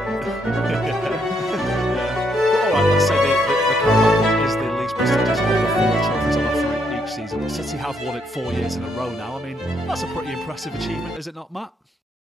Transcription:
Already playing: G3 C#5 E5
0.05 A3 A4
0.25 G3 G4
0.43 A#1 A#2 F#3 A#3 A#4 E5 F#5
0.53 C#4 C#5
0.63 D4 D5
0.73 E4 E5
0.82 F#4 C#5 F#5
0.92 G4 G5
1.01 F#4 F#5
1.11 E4 E5
1.19 F#4 F#5
1.47 E4 E5
1.57 B1 B2 D4 D5
1.66 G4 G5
1.75 F#4 F#5
1.94 D4 B4 D5
2.14 F#4 F#5
2.32 A4 A5
2.72 G1 G2 E3 B4 D5 B5
3.09 C#5 E5 C#6
3.47 B4 D5 B5
3.54 C#5
3.61 B4
3.85 A1 A2 A4 C#5 A5
4.22 E4 E5
4.60 C#5
4.97 B1 B2 F#3 B3 B4 D5
5.06 C#4 C#5
5.16 D4 D5
5.26 E4 E5
5.35 A1 A2 F#3 F#4 D5 F#5
5.45 G4 G5
5.54 F#4 F#5
5.64 E4 E5
5.74 A1 A2 G3 F#4 C#5 F#5
5.93 E4 E5
6.12 D2 D3 F#3 D4 D5
6.53 A4
6.63 C#5
6.72 D5
6.83 E5
6.93 F#5
7.02 G5
7.10 F#5
7.21 E5
7.31 D2 F4 A4
7.40 C5
7.50 D5
7.58 E5
7.68 D4 A4 F5
7.78 G5
7.88 F5
7.98 E5
8.06 D4 A4 F5
8.34 E5
8.44 F1 F2 D5
8.55 G5
8.63 F5
8.82 D4 F4 A4 D5
9.20 D4 A4
9.57 F1 F2 C5
9.68 E5
9.77 F5
9.86 G5
9.96 C4 A4 A5
10.06 A#5
10.15 A5
10.25 G5
10.33 C4 A4 A5
10.63 G5
10.70 A1 A2 F4 F5
10.80 A#5
10.88 A5
11.08 C4 A4 F5

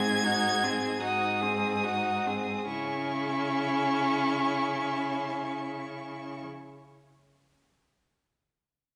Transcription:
Already playing: G#2 C4 G#4 G#6
0.24 D#4 F#4
0.63 C4 G#4
1.00 G#2 D#4 F#4 D#6
1.41 C4 G#4
1.84 D#4 F#4
2.27 C4 G#4
2.66 C#3 C#4 E4 C#6

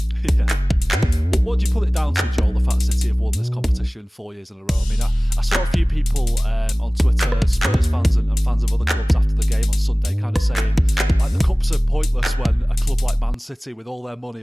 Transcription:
Already playing: A#1
0.28 A#1, kick, closed hi-hat
0.49 F#1, clap, closed hi-hat
0.70 D#1, kick
0.82 closed hi-hat
0.91 A#2, clap
1.03 D#2, kick
1.12 closed hi-hat
1.24 F#2
1.33 B1, kick, closed hi-hat
1.66 closed hi-hat
1.96 closed hi-hat
2.08 F#2
2.17 clap
2.23 B1
2.38 B1, kick
2.70 closed hi-hat
2.80 closed hi-hat
2.91 closed hi-hat
3.01 closed hi-hat
3.33 B2, closed hi-hat
3.64 B1, kick, closed hi-hat
4.69 D#1, kick, closed hi-hat, crash
5.01 closed hi-hat
5.32 closed hi-hat
5.53 clap
5.74 D#1, kick
6.06 closed hi-hat
6.16 closed hi-hat
6.27 closed hi-hat
6.37 closed hi-hat
6.69 A#1, closed hi-hat
7.00 A#1, kick, closed hi-hat
7.21 F#1, clap, closed hi-hat
7.32 cross-stick
7.42 D#1, kick
7.53 closed hi-hat
7.63 A#2, clap
7.74 D#2, kick
7.84 closed hi-hat
7.95 F#2
8.05 G#1, kick, closed hi-hat
8.37 closed hi-hat
8.68 closed hi-hat
8.79 D#2
8.89 clap
8.94 G#1
9.10 G#1, kick
9.42 closed hi-hat
9.52 closed hi-hat
9.63 closed hi-hat
9.73 closed hi-hat
10.05 G#2, closed hi-hat
10.36 G#1, kick, cross-stick, closed hi-hat
10.57 clap, closed hi-hat
10.78 G#1, kick
10.89 closed hi-hat
10.98 clap
11.10 G#1, kick
11.20 open hi-hat
11.31 G#2
11.40 D#1, kick, closed hi-hat
11.73 closed hi-hat
12.03 closed hi-hat
12.24 clap
12.45 D#1, kick
12.77 closed hi-hat
12.87 closed hi-hat
12.98 closed hi-hat
13.08 closed hi-hat

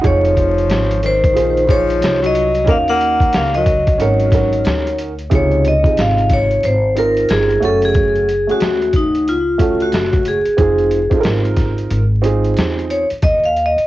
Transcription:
Already playing: F#5
0.01 F1 F3 D#4 F4 G#4 C#5, kick, closed hi-hat
0.07 C#5
0.25 closed hi-hat
0.37 kick, closed hi-hat
0.58 closed hi-hat
0.70 G#1, snare, closed hi-hat
0.91 closed hi-hat
1.03 D#3 C5, snare, closed hi-hat
1.24 kick, closed hi-hat
1.34 A#1 D#4 F4 G#4 C5, closed hi-hat
1.57 closed hi-hat
1.67 F3 D#4 F4 G#4 C#5, kick, closed hi-hat
1.90 closed hi-hat
2.01 C2, snare, closed hi-hat
2.22 F#3 D#5, closed hi-hat
2.35 closed hi-hat
2.55 closed hi-hat
2.65 D#2 A#3 C#4 D#4 F#4 A#4, kick, closed hi-hat
2.71 F5
2.88 A#3 F#5, closed hi-hat
3.01 closed hi-hat
3.20 kick, closed hi-hat
3.33 C#2 A#3 F5, snare, closed hi-hat
3.54 F#3 D#5, closed hi-hat
3.66 kick, closed hi-hat
3.87 kick, closed hi-hat
3.98 G#1 F#3 C#4 D#4 F#4 A#4 C#5, closed hi-hat
4.20 closed hi-hat
4.31 C#4 D#4 F#4 A#4, kick, snare, closed hi-hat
4.53 closed hi-hat
4.65 D2, snare, closed hi-hat
4.87 closed hi-hat
4.99 closed hi-hat
5.19 closed hi-hat
5.30 C#2 C3 D#4 F4, kick, closed hi-hat
5.34 G#4 C#5
5.51 closed hi-hat
5.65 D#5, closed hi-hat
5.83 C3 D#4 F4 G#4, muted upright bass stroke, kick, closed hi-hat
5.97 G#1 F5, snare, closed hi-hat
6.18 closed hi-hat
6.30 kick, snare, closed hi-hat
6.34 C#5
6.51 closed hi-hat
6.63 G#1 C5, closed hi-hat
6.95 C4 D#4 F4 A#4, closed hi-hat
7.17 closed hi-hat
7.29 G1 G#4, snare, closed hi-hat
7.50 closed hi-hat
7.60 F#1 A3 C#4 F#4 C#5, closed hi-hat
7.65 A4
7.82 G#4, closed hi-hat
7.94 kick, closed hi-hat
8.15 closed hi-hat
8.29 closed hi-hat
8.47 A3 C#4 F#4 G#4, closed hi-hat
8.51 F#4
8.60 D#2, snare, closed hi-hat
8.82 closed hi-hat
8.93 D#4, kick, closed hi-hat
9.15 closed hi-hat
9.27 C#2 F4, closed hi-hat
9.58 A3 C#4 F#4 A4, kick, closed hi-hat
9.80 F#4, closed hi-hat
9.92 F#1, snare, closed hi-hat
10.13 kick, closed hi-hat
10.25 G#4, closed hi-hat
10.45 muted upright bass stroke, closed hi-hat
10.57 F1 C4 D#4 F4 G#4, kick, closed hi-hat
10.78 closed hi-hat
10.91 closed hi-hat
11.10 C4 D#4 F4 A4, muted upright bass stroke, kick, closed hi-hat
11.20 A#4, closed hi-hat
11.25 G#1, snare
11.45 closed hi-hat
11.57 kick, snare, closed hi-hat
11.78 closed hi-hat
11.90 G#1, closed hi-hat
12.22 C4 D#4 F4 G#4, closed hi-hat
12.44 closed hi-hat
12.57 E2, snare, closed hi-hat
12.79 closed hi-hat
12.90 C#5, closed hi-hat
13.10 muted upright bass stroke, closed hi-hat
13.22 D#2 D#5, kick, closed hi-hat
13.44 F5, closed hi-hat
13.57 closed hi-hat
13.66 D#5
13.77 muted upright bass stroke, closed hi-hat

